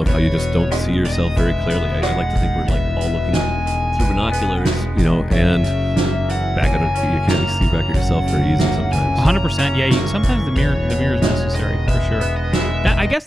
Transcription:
<<
  \new Staff \with { instrumentName = "Overdriven electric guitar" } { \time 4/4 \key e \lydian \tempo 4 = 91 cis''4 r8 dis''8 e''4 fis''4 | e''4 gis''2 r4 | e''4. fis''8 gis''4 ais''4 | fis''4. gis''8 ais''4 cis'''4 |
cis''4. dis''8 e''8. dis''16 e''8. dis''16 | }
  \new Staff \with { instrumentName = "Felt piano" } { \time 4/4 \key e \lydian b'4 dis''4 b'8 b'4 r8 | b'4 dis''4 b'8 b'4 r8 | cis''4 e''4 cis''8 cis''4 r8 | cis''4 e''4 cis''8 cis''4 r8 |
b'4 dis''4 b'8 b'4 r8 | }
  \new Staff \with { instrumentName = "Harmonium" } { \time 4/4 \key e \lydian r1 | r1 | <fis cis' ais' e''>1~ | <fis cis' ais' e''>1 |
<b gis'>1 | }
  \new Staff \with { instrumentName = "Clean electric guitar" } { \clef bass \time 4/4 \key e \lydian e,8 b,8 gis8 dis8 gis8 b8 gis8 dis8 | e,8 b,8 gis8 dis8 gis8 b8 gis8 dis8 | fis,8 cis8 ais8 e8 ais8 cis'8 ais8 e8 | fis,8 cis8 ais8 e8 ais8 cis'8 ais8 e8 |
e,8 b,8 gis8 dis8 gis8 b8 gis8 dis8 | }
  \new Staff \with { instrumentName = "Fingered electric bass" } { \clef bass \time 4/4 \key e \lydian e,,1 | e,,1 | fis,,1 | fis,,1 |
e,,1 | }
  \new DrumStaff \with { instrumentName = "Drums" } \drummode { \time 4/4 <hh bd>8 hh8 <hh ss>8 hh8 <hh bd>8 hh8 <hh ss>8 <hh bd>8 | <hh bd>8 hh8 <hh sn>8 hh8 <hh bd>8 hh8 <hh sn>8 <hh bd>8 | <hh bd>8 hh8 <hh sn>8 hh8 <hh bd>8 hh8 <hh sn>8 <hh bd>8 | <hh bd>8 hh8 <hh sn>8 hh8 <hh bd>8 hh8 <hh sn>8 <hh bd>8 |
<hh bd>8 hh8 <hh sn>8 hh8 <hh bd>8 hh8 <hh sn>8 <hh bd>8 | }
>>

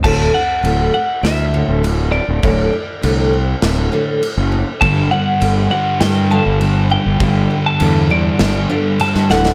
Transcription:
<<
  \new Staff \with { instrumentName = "Clean electric guitar" } { \time 4/4 \key d \major \tempo 4 = 100 a''8 fis''4 fis''8 e''4 r8 d''8~ | d''2.~ d''8 r8 | a''8 fis''4 fis''8 g''8 a''4 g''8~ | g''8. a''8. d''4. a''8 fis''8 | }
  \new Staff \with { instrumentName = "Distorted electric guitar" } { \clef bass \time 4/4 \key d \major r1 | r1 | <g, d g>4. <g, d g>4. <g, d g>4 | <g, d g>4. <g, d g>4. <g, d g>8 r8 | }
  \new Staff \with { instrumentName = "Steel-string acoustic guitar" } { \clef bass \time 4/4 \key d \major <d, a, d>8 d,8 <d, a, d>8 <d, a,>8 <d, a,>8 <d, a, d>8 <d, a,>8 <d, a,>8 | <d, a, d>8 d,8 <d, a, d>8 <d, a,>8 <d, a,>8 <d, a, d>8 <d, a,>8 <d, a,>8 | <g, d g>8 <g, d>8 <g, d g>8 <g, d>8 <g, d>8 <g, d g>8 <g, d>8 <g, d>8 | <g, d g>8 <g, d>8 <g, d g>8 <g, d>8 <g, d>8 <g, d g>8 <g, d>8 <d, a, d>8 | }
  \new Staff \with { instrumentName = "Fingered electric bass" } { \clef bass \time 4/4 \key d \major d,,8 r8 d,,8 r8 d,8. d,,4 d,,16 | d,,8 r8 c,4 d,,8 r8. fis,,8 r16 | g,,8 r8 g,,8 r8 g,8. g,,4 g,,16 | g,,8 r8 e,4 g,,8 r8. g,16 d,,8 | }
  \new DrumStaff \with { instrumentName = "Drums" } \drummode { \time 4/4 <cymc bd>4 cymc4 <cymc sn>4 cymc4 | <cymc bd>4 cymc4 <cymc sn>4 cymc4 | <cymc bd>4 cymc4 <cymc sn>4 cymc4 | <cymc bd>4 cymc4 <cymc sn>4 cymc16 sn16 sn16 sn16 | }
>>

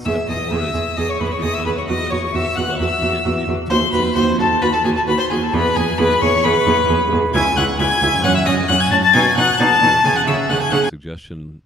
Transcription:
<<
  \new Staff \with { instrumentName = "Violin" } { \time 4/4 \key e \major \tempo 4 = 132 e'''8 dis'''8 e'''4 dis'''16 cis'''16 b''16 cis'''16 dis'''16 e'''16 b''16 cis'''16 | dis'''8 cis'''8 e'''8 fis'''8 e'''4. r8 | c'''8 b''8 c'''8 a''8 b''16 a''16 gis''16 a''16 b''16 c'''16 gis''16 a''16 | b''8 gis''8 b''8 cis'''8 b''4. r8 |
gis'''8 fis'''8 gis'''4 fis'''16 e'''16 dis'''8 fis'''16 gis'''16 a'''16 a'''16 | gis'''8 fis'''8 a'''4 gis'''16 fis'''16 e'''8 fis'''16 gis'''16 fis'''16 gis'''16 | }
  \new Staff \with { instrumentName = "Violin" } { \time 4/4 \key e \major e''8 dis''8 e''4 dis''16 cis''16 b'16 cis''16 dis''16 e''16 b'16 cis''16 | dis''8 cis''8 e''8 fis''8 e''4. r8 | c''8 b'8 c''8 a'8 b'16 a'16 gis'16 a'16 b'16 c''16 gis'16 a'16 | b'8 gis'8 b'8 cis''8 b'4. r8 |
gis''8 fis''8 gis''4 fis''16 e''16 dis''8 fis''16 gis''16 a''16 a''16 | gis''8 fis''8 a''4 gis''16 fis''16 e''8 fis''16 gis''16 fis''16 gis''16 | }
  \new Staff \with { instrumentName = "Viola" } { \time 4/4 \key e \major gis'8 gis'8 gis'8 gis'8 gis'8 gis'8 gis'8 gis'8 | fis'8 fis'8 fis'8 fis'8 fis'8 fis'8 fis'8 fis'8 | fis'8 fis'8 fis'8 fis'8 fis'8 fis'8 fis'8 fis'8 | gis'8 gis'8 gis'8 gis'8 gis'8 gis'8 gis'8 gis'8 |
e'8 e'8 e'8 e'8 cis'8 cis'8 cis'8 cis'8 | dis'8 dis'8 dis'8 dis'8 gis'8 gis'8 gis'8 gis'8 | }
  \new Staff \with { instrumentName = "Cello" } { \clef bass \time 4/4 \key e \major e,8 e,8 e,8 e,8 e,8 e,8 e,8 e,8 | e,8 e,8 e,8 e,8 e,8 e,8 e,8 e,8 | dis,8 dis,8 dis,8 dis,8 dis,8 dis,8 dis,8 dis,8 | e,8 e,8 e,8 e,8 e,8 e,8 e,8 e,8 |
cis,8 cis,8 cis,8 cis,8 fis,8 fis,8 fis,8 fis,8 | b,8 b,8 b,8 b,8 cis8 cis8 cis8 cis8 | }
>>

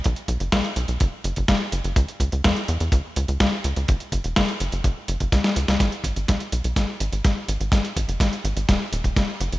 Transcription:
<<
  \new Staff \with { instrumentName = "Analog synth bass" } { \clef bass \time 4/4 \key fis \mixolydian \tempo 4 = 125 b,,16 r16 b,,16 fis,,16 b,,16 r16 b,,16 b,,16 fis,,16 r16 fis,,16 fis,,16 fis,,16 r16 fis,,16 fis,,16 | cis,16 r16 cis,16 cis,16 e,16 r16 e,16 e,16 cis,16 r16 cis,16 cis,16 cis,16 r16 cis,16 cis,16 | fis,,16 r16 fis,,16 e,,16 fis,,16 r16 fis,,16 fis,,16 fis,,16 r16 fis,,16 fis,,16 cis,16 r16 cis,16 cis,16 | gis,,16 r16 gis,,16 gis,,16 b,,16 r16 b,,16 b,,16 gis,,16 r16 gis,,16 gis,,16 gis,,16 r16 gis,,16 gis,,16 |
gis,,16 r16 gis,,16 fis,,16 gis,,16 r16 gis,,16 gis,,16 dis,,16 r16 dis,,16 dis,,16 fis,,16 r16 fis,,16 fis,,16 | }
  \new DrumStaff \with { instrumentName = "Drums" } \drummode { \time 4/4 <hh bd>16 hh16 <hh bd>16 hh16 <hh bd sn>16 hh16 hh16 hh16 <hh bd>8 hh16 <hh bd>16 <hh bd sn>8 hh16 hh16 | <hh bd>16 hh16 <hh bd>16 hh16 <hh bd sn>16 hh16 hh16 hh16 <hh bd>8 hh16 hh16 <hh bd sn>8 hh16 hh16 | <hh bd>16 hh16 <hh bd>16 hh16 <hh bd sn>16 hh16 hh16 hh16 <hh bd>8 hh16 <hh bd>16 <hh bd sn>16 <hh sn>16 hh16 <hh sn>16 | <hh bd sn>16 hh16 <hh bd>16 hh16 <hh bd sn>16 hh16 hh16 hh16 <hh bd sn>8 hh16 hh16 <hh bd sn>8 hh16 hh16 |
<hh bd sn>16 hh16 <hh bd>16 hh16 <hh bd sn>16 hh16 hh16 hh16 <hh bd sn>8 hh16 <hh bd>16 <hh bd sn>8 hh16 hh16 | }
>>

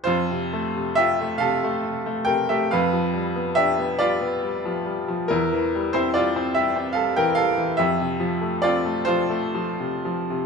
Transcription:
<<
  \new Staff \with { instrumentName = "Upright piano" } { \time 12/8 \key f \major \tempo 4. = 46 <f' c''>4 <g' e''>8 <a' f''>4 <bes' g''>16 <g' e''>16 <b' f''>4 <g' e''>8 <f' d''>4. | <e' bes'>8. <e' c''>16 <f' d''>8 <g' e''>8 <a' f''>16 <bes' g''>16 <a' f''>8 <g' e''>4 <f' d''>8 <f' c''>4. | }
  \new Staff \with { instrumentName = "Upright piano" } { \clef bass \time 12/8 \key f \major f,16 c16 a16 c16 f'16 a16 c16 a16 c16 a16 c16 a16 f,16 f16 g16 b16 d'16 b16 g16 b16 g16 f16 g16 f16 | e,16 e16 g16 c'16 g16 c'16 g16 c'16 g16 e16 g16 e16 f,16 c16 f16 a16 c'16 a16 f16 a16 f16 c16 f16 c16 | }
>>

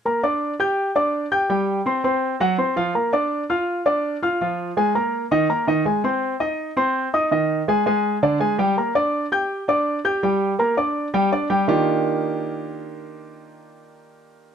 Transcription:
\new Staff \with { instrumentName = "Grand piano" } { \time 4/4 \key ees \major \tempo 4 = 165 <bes bes' bes''>8 <d' d'' d'''>4 <g' g'' g'''>4 <d' d'' d'''>4 <g' g'' g'''>8 | <g g' g''>4 <c' c'' c'''>8 <c' c'' c'''>4 <ges ges' ges''>8 <c' c'' c'''>8 <f f' f''>8 | <bes bes' bes''>8 <d' d'' d'''>4 <f' f'' f'''>4 <d' d'' d'''>4 <f' f'' f'''>8 | <f f' f''>4 <aes aes' aes''>8 <bes bes' bes''>4 <ees ees' ees''>8 <bes bes' bes''>8 <ees ees' ees''>8 |
<aes aes' aes''>8 <c' c'' c'''>4 <ees' ees'' ees'''>4 <c' c'' c'''>4 <ees' ees'' ees'''>8 | <ees ees' ees''>4 <aes aes' aes''>8 <aes aes' aes''>4 <d d' d''>8 <aes aes' aes''>8 <g g' g''>8 | <bes bes' bes''>8 <d' d'' d'''>4 <g' g'' g'''>4 <d' d'' d'''>4 <g' g'' g'''>8 | <g g' g''>4 <bes bes' bes''>8 <d' d'' d'''>4 <g g' g''>8 <d' d'' d'''>8 <g g' g''>8 |
<ees bes d' ees' f' g'>1~ | <ees bes d' ees' f' g'>1 | }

